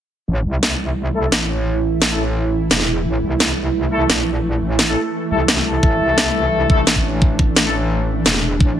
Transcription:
0.28 wobble bass A1, synth drone E3 A3 E4
0.45 wobble bass C2
0.63 snare
1.15 brass ensemble A3 E4 A4
1.32 wobble bass A1, snare
2.02 snare
2.10 brass ensemble A3 E4 A4
2.71 wobble bass E1, snare
2.80 snare
3.06 wobble bass A1
3.23 wobble bass C2
3.40 snare
3.92 brass ensemble A3 E4 A4
4.10 wobble bass A#1, snare
4.62 wobble bass A1
4.79 snare
4.88 brass ensemble A3 E4 A4
5.31 wobble bass C2, brass ensemble A3 E4 A4
5.48 snare
5.57 brass ensemble A3 E4 A4, snare
5.83 wobble bass A1, synth drone D4, kick
6.00 wobble bass C2
6.18 snare
6.70 brass ensemble A3 E4 A4, kick
6.87 wobble bass A1, snare
6.96 kick
7.22 kick
7.39 kick
7.56 snare
7.65 brass ensemble A3 E4 A4
8.26 wobble bass E1, snare
8.34 snare
8.60 wobble bass A1, kick

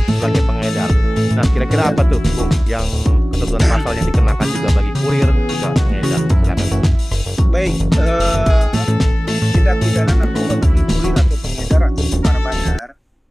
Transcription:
0.08 analog synth bass A2, trumpet section A4, open hi-hat, high conga, low conga
0.22 analog synth bass A2, tine electric piano E3 A3 C#4 A4, closed hi-hat
0.35 analog synth bass A1, kick, snare, closed hi-hat
0.62 analog synth bass A2, trumpet section A4, cross-stick, open hi-hat
0.77 analog synth bass A2
0.89 analog synth bass A1, tine electric piano E3 A3 C#4 G#4, kick, closed hi-hat
1.03 tine electric piano E3 A3 C#4 A4
1.16 analog synth bass A2, open hi-hat
1.31 analog synth bass A2, closed hi-hat
1.43 analog synth bass A1, trumpet section F#4, kick, snare, closed hi-hat
1.58 high conga
1.69 analog synth bass A2, tine electric piano E3 C#4 D4 F#4, cross-stick, open hi-hat
1.85 analog synth bass A2, closed hi-hat, low conga
1.98 analog synth bass D2, trumpet section E4, kick, closed hi-hat
2.13 closed hi-hat
2.24 analog synth bass D1, snare, open hi-hat, high conga, low conga
2.38 analog synth bass D1, tine electric piano E3 C#4 D4 F#4, closed hi-hat
2.51 analog synth bass D2, kick, snare, closed hi-hat
2.66 open hi-hat
2.79 analog synth bass D1, open hi-hat
2.93 analog synth bass D1
3.05 analog synth bass D2, tine electric piano E3 C#4 D4 F#4, kick, closed hi-hat
3.33 analog synth bass D1, open hi-hat
3.47 analog synth bass D1, closed hi-hat
3.59 analog synth bass D2, trumpet section A4, kick, cross-stick, snare, closed hi-hat, high conga
3.87 analog synth bass D1, open hi-hat
4.01 analog synth bass D1, closed hi-hat, low conga
4.14 analog synth bass C#2, trumpet section F#4, kick, closed hi-hat
4.28 closed hi-hat
4.40 analog synth bass C#3, trumpet section G#4, open hi-hat, high conga, low conga
4.54 analog synth bass C#3, tine electric piano E3 B3 C#4 G#4, closed hi-hat
4.68 analog synth bass C#2, kick, snare, closed hi-hat
4.95 analog synth bass C#3, trumpet section G#4, open hi-hat
5.09 analog synth bass C#3
5.21 analog synth bass C#2, tine electric piano E3 B3 C#4 G#4, kick, closed hi-hat
5.35 tine electric piano E3 B3 C#4 G#4
5.49 analog synth bass C#3, open hi-hat
5.63 analog synth bass C#3, closed hi-hat
5.76 analog synth bass C#2, trumpet section F#4, kick, snare, closed hi-hat
5.89 high conga
6.02 analog synth bass C#3, tine electric piano E3 A3 C#4 F#4, cross-stick, open hi-hat
6.17 analog synth bass C#3, closed hi-hat, low conga
6.29 analog synth bass F#2, trumpet section E4, kick, closed hi-hat
6.44 closed hi-hat
6.57 analog synth bass F#1, snare, open hi-hat, high conga, low conga
6.71 analog synth bass F#1, tine electric piano E3 A3 C#4 F#4, closed hi-hat
6.83 analog synth bass F#2, kick, snare, closed hi-hat
6.99 open hi-hat
7.11 analog synth bass F#1, cross-stick, open hi-hat
7.25 analog synth bass F#1
7.37 analog synth bass F#2, tine electric piano E3 A3 C#4 F#4, kick, closed hi-hat
7.65 analog synth bass F#1, open hi-hat
7.80 analog synth bass F#1, closed hi-hat
7.92 analog synth bass F#2, trumpet section A4, kick, cross-stick, snare, closed hi-hat, high conga
8.06 closed hi-hat
8.19 analog synth bass F#1, open hi-hat
8.33 analog synth bass F#1, closed hi-hat, low conga
8.46 analog synth bass A1, trumpet section G#4, kick, closed hi-hat
8.61 closed hi-hat
8.73 analog synth bass A2, trumpet section A4, open hi-hat, high conga, low conga
8.87 analog synth bass A2, tine electric piano E3 A3 C#4 A4, closed hi-hat, high bongo
9.00 analog synth bass A1, kick, snare, closed hi-hat
9.27 analog synth bass A2, trumpet section A4, cross-stick, open hi-hat, high bongo
9.42 analog synth bass A2
9.54 analog synth bass A1, tine electric piano E3 A3 C#4 G#4, kick, closed hi-hat
9.67 tine electric piano E3 A3 C#4 A4
9.81 analog synth bass A2, open hi-hat, high bongo
9.96 analog synth bass A2, closed hi-hat
10.08 analog synth bass A1, trumpet section F#4, kick, snare, closed hi-hat
10.23 high bongo, high conga
10.34 analog synth bass A2, tine electric piano E3 C#4 D4 F#4, cross-stick, open hi-hat
10.50 analog synth bass A2, closed hi-hat, low conga
10.62 analog synth bass D2, trumpet section E4, kick, closed hi-hat
10.77 closed hi-hat, high bongo
10.88 analog synth bass D1, snare, open hi-hat, high conga, low conga
11.03 analog synth bass D1, tine electric piano E3 C#4 D4 F#4, closed hi-hat
11.16 analog synth bass D2, kick, snare, closed hi-hat, high bongo
11.31 open hi-hat
11.44 analog synth bass D1, open hi-hat
11.58 analog synth bass D1
11.70 analog synth bass D2, tine electric piano E3 C#4 D4 F#4, kick, closed hi-hat, high bongo
11.98 analog synth bass D1, open hi-hat
12.11 analog synth bass D1, closed hi-hat, high bongo
12.24 analog synth bass D2, trumpet section A4, kick, cross-stick, snare, closed hi-hat, high conga
12.52 analog synth bass D1, open hi-hat
12.65 analog synth bass D1, closed hi-hat, high bongo, low conga

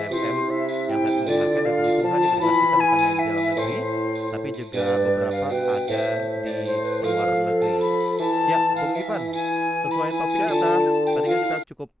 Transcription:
Already playing: flute E5
0.11 bassoon C3, recorder F4, flute C5, tambourine
0.16 recorder E4
0.50 recorder E4, flute E5
0.69 tambourine
0.89 recorder E4, flute G5
1.07 tambourine
1.27 bassoon D3, recorder F4, flute D5, tambourine
1.65 recorder F4, flute F5
1.84 tambourine
2.03 bassoon F3, recorder F4, flute A5
2.22 tambourine
2.40 bassoon E3, recorder E4, flute B5, tambourine
2.79 recorder E4, flute G#5
2.98 tambourine
3.18 recorder E4, flute E5
3.37 tambourine
3.56 bassoon A2, recorder E4, flute C5, tambourine
4.15 tambourine
4.54 tambourine
4.73 bassoon G2, recorder B4, flute D5, tambourine
5.31 flute F5, tambourine
5.50 bassoon B2, recorder B4, flute G5, tambourine
5.69 tambourine
5.88 bassoon A2, recorder C5, flute E5, tambourine
6.46 flute D5, tambourine
6.65 recorder C5, flute C5, tambourine
6.84 recorder B4, tambourine
7.03 bassoon F3, recorder A4, flute F5, tambourine
7.62 flute A5, tambourine
7.81 flute B5, tambourine
8.00 tambourine
8.19 bassoon E3, recorder E4, flute A5, tambourine
8.76 flute F5, tambourine
8.95 bassoon E3, recorder E4, flute E5, tambourine
9.14 tambourine
9.33 recorder E4, flute G#5, tambourine
9.91 flute B5, tambourine
10.10 recorder E4, flute G#5, tambourine
10.30 tambourine
10.48 bassoon D3, recorder F4, flute A5, tambourine
11.06 flute G5, tambourine
11.25 recorder F4, flute F5, tambourine
11.44 recorder E4, tambourine

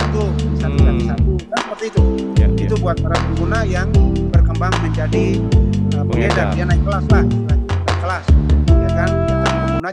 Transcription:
Already playing: fretless electric bass D2, fm electric piano G3 A#3 F4 A4
0.00 clap, closed hi-hat
0.21 closed hi-hat
0.39 closed hi-hat
0.60 closed hi-hat
0.78 fm electric piano G3 A#3 F4 G4, kick, closed hi-hat
1.00 closed hi-hat
1.18 fretless electric bass D2, kick
1.39 closed hi-hat
1.58 clap, closed hi-hat
1.79 closed hi-hat
1.96 fm electric piano G3 C4 E4 A4, kick, closed hi-hat
2.18 closed hi-hat
2.35 fretless electric bass A1, fm electric piano G3 C4 E4 A4, kick, closed hi-hat
2.58 closed hi-hat
2.76 closed hi-hat
2.97 fretless electric bass E1, closed hi-hat
3.16 clap, closed hi-hat
3.37 closed hi-hat
3.55 closed hi-hat
3.76 closed hi-hat
3.94 fm electric piano G3 C4 E4 G4, kick, closed hi-hat
4.16 closed hi-hat
4.34 fretless electric bass A1, kick
4.55 closed hi-hat
4.73 clap, closed hi-hat
4.94 closed hi-hat
5.12 fm electric piano G3 C4 E4 A4, closed hi-hat
5.34 closed hi-hat
5.50 fretless electric bass G1, fm electric piano G3 A#3 F4 A4, kick, closed hi-hat
5.73 closed hi-hat
5.92 closed hi-hat
6.13 fretless electric bass D2, closed hi-hat
6.31 clap, closed hi-hat
6.52 closed hi-hat
6.71 kick, closed hi-hat
6.92 closed hi-hat
7.09 fretless electric bass A#1, fm electric piano G3 A#3 F4 G4, kick, closed hi-hat, high tom
7.31 closed hi-hat, high tom
7.49 kick, closed hi-hat
7.70 clap, closed hi-hat, mid tom
7.89 clap, closed hi-hat, mid tom
8.10 closed hi-hat
8.28 fretless electric bass D2, kick, closed hi-hat, mid tom
8.50 closed hi-hat, mid tom
8.66 fretless electric bass F1, fm electric piano F3 A3 E4 G4, tenor saxophone E4, kick, closed hi-hat
8.89 closed hi-hat
9.07 closed hi-hat
9.28 fretless electric bass C2, closed hi-hat
9.47 clap, closed hi-hat
9.68 closed hi-hat

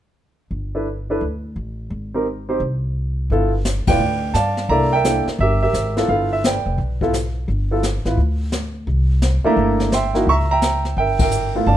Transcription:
0.51 upright bass G1
0.75 grand piano D4 E4 A4 B4
1.10 grand piano D4 E4 A4 B4
1.21 upright bass D2
1.56 upright bass A1
1.90 upright bass G#1
2.14 grand piano C4 D#4 G4 A#4
2.49 grand piano C4 D#4 G4 C5
2.60 upright bass C2
3.30 upright bass G1, grand piano B3 E4 F4 A4, brush sweep, kick
3.65 snare, hi-hat pedal
3.87 upright bass F1, grand piano B3 E4 F4 B4 D5 G5, kick, ride
3.99 upright bass D2, brush sweep
4.34 upright bass G2, grand piano D5 F5 A5, snare, hi-hat pedal
4.57 snare
4.69 upright bass C2, grand piano A#3 D4 E4 A4 D5 E5 A#5, brush sweep, kick
4.93 grand piano A#4 E5 G5
5.04 grand piano A#3 D4 E4 A4, snare, hi-hat pedal
5.26 muted upright bass stroke, snare
5.39 upright bass G1, grand piano G4 A#4 E5, brush sweep, kick
5.63 grand piano G4 A#4 E5
5.73 upright bass G#1, snare, hi-hat pedal
5.97 grand piano B3 E4 F4 A4, snare
6.08 upright bass G1, grand piano A4 B4 F5, brush sweep, kick
6.33 grand piano E5
6.44 grand piano B4 D5 G5, snare, hi-hat pedal
6.66 upright bass F1
6.78 upright bass B1, brush sweep, kick
7.01 grand piano B3 E4 F4 A4, kick
7.14 snare, hi-hat pedal
7.48 upright bass G1, brush sweep, kick
7.71 grand piano B3 E4 F4 A4
7.83 snare, hi-hat pedal
8.05 upright bass G#1, grand piano B3 E4 F4 B4, snare
8.17 upright bass D2, brush sweep, kick
8.52 snare, hi-hat pedal
8.87 upright bass C2, brush sweep, kick
9.22 snare, hi-hat pedal
9.44 grand piano A3 A#3 D4 E4 D5 E5 A#5, muted upright bass stroke
9.56 upright bass G1, brush sweep, kick
9.80 snare
9.92 grand piano E5 G5 C6, snare, hi-hat pedal
10.14 grand piano A#3 D#4 E4 F#4, snare
10.26 upright bass C#2, grand piano E5 A#5 C#6, brush sweep, kick
10.51 grand piano E5 G5 A#5
10.62 snare, hi-hat pedal
10.85 snare
10.97 upright bass G1, grand piano A#4 E5 G5, brush sweep, kick
11.19 grand piano E5 G5, kick, ride
11.23 grand piano A#4
11.31 hi-hat pedal
11.55 grand piano A3 B3 E4 F4
11.66 upright bass G1, grand piano D5 F5 A5, brush sweep, kick

